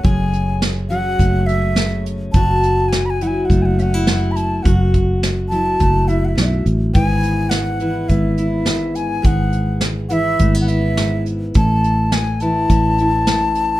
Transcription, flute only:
0.05 G#5
0.89 F#5
1.46 E5
2.32 A5
2.89 G#5
3.06 B5
3.10 G#5
3.23 F#5
3.27 G#5
3.45 F#5
3.62 F#5 G#5
3.79 E5 F#5
4.32 B5
4.36 A5
4.63 F#5
5.49 A5
6.08 E5
6.25 E5 F#5
6.42 D5 E5
6.94 G#5
7.50 F#5
8.09 E5
8.96 G#5
9.26 F#5
10.09 E5 F#5
10.61 F#5
10.68 E5
11.57 A5
12.13 G#5
12.41 A5

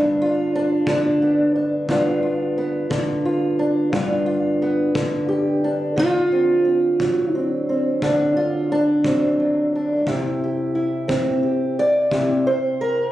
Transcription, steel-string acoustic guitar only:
Already playing: G2 D3 B3 D4 F4
0.22 F4
0.55 D4
0.87 D3 D4
1.22 B3
1.56 D4
1.89 G2 B3 D4 F4
2.23 F4
2.58 B3
2.90 D3
3.25 F4
3.59 D4
3.92 G2 B3 D4 F4
4.26 F4
4.62 B3
4.95 D3
5.29 G4
5.64 D4
5.96 D3 F4
6.32 C4
6.65 C4
7.00 F#3
7.32 C4 D4
7.69 C4
8.03 D3 D4
8.37 F4
8.72 D4
9.05 F#3 C4
9.40 F#3
9.75 D4
10.07 C3 E4 G4
10.44 G4
10.75 E4
11.08 C4
11.43 G4
11.79 D5
12.11 C3 E4 G4
12.47 C5
12.81 A#4

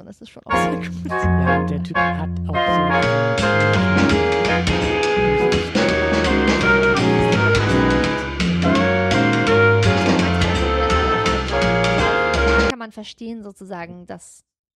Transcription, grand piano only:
0.52 A#3 D#4 G#4 C5
1.47 A#3 D#4 G#4 C5
2.67 D#4 F4 A4 C5
3.97 D#3 G#3 C#4 F4
5.40 F#3 B3 E4 G#4
6.25 D#3 G#3 C#4 F#4
6.96 D#3 G#3 C#4 F#4
7.69 D#3 G#3 C#4 F#4
8.62 D#3 G#3 C#4 F4
9.11 D#3 G#3 C#4 F5
10.05 F3 A3 C4 D#4

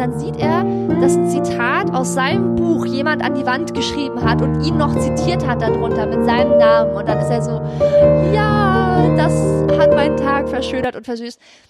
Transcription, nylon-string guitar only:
Already playing: A#4
0.42 G4
0.90 F4
3.76 A#4
4.96 C5
5.67 A#4
5.91 C5
6.31 D#5
6.38 D5
7.09 D#5
7.80 D5
8.03 C5
8.74 A#4
8.98 C5
9.68 D5
9.92 C5

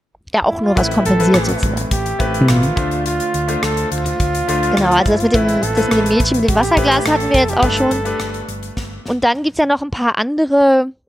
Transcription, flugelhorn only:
0.49 E4
0.63 F4
0.78 E4
1.06 A4
1.92 G4
2.49 F4
3.06 F4
3.63 A4
3.92 F4
5.06 E4
5.20 F4
5.34 E4
5.63 A4
6.49 G4
7.06 A4
7.50 G4
7.63 A4

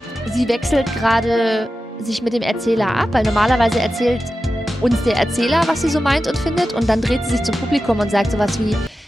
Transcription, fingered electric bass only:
0.15 F1
0.63 G1
0.86 F1
1.10 E1
3.25 F1
3.60 F2
3.72 F2
4.08 F1
4.44 G1
4.67 G1
4.91 F1
5.15 F1
5.51 F2
5.75 F1
5.86 F2
6.34 F1
6.82 E1
7.05 F1
7.41 F2
7.53 F2
7.89 F1
8.25 G1
8.48 G1
8.72 F1

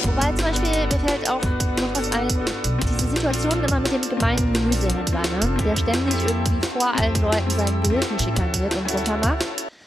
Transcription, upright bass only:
0.04 G1
1.43 G1
2.64 B1
2.82 A#1
4.20 A#1
4.90 D2
5.42 F1
5.59 F2
6.98 F2
8.19 A2
8.36 D2

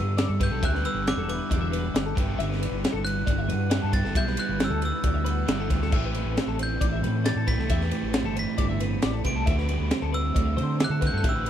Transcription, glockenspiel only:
Already playing: E6
0.43 G6
0.65 F#6
0.86 E6
1.08 D6
1.30 D6
3.05 F#6
3.94 A6
4.17 G6
4.39 F#6
4.64 E6
4.85 E6
6.63 G6
7.25 A6
7.48 B6
8.39 B6
9.26 D7
10.14 E6
10.84 F#6
11.07 G6
11.18 F#6
11.29 E6

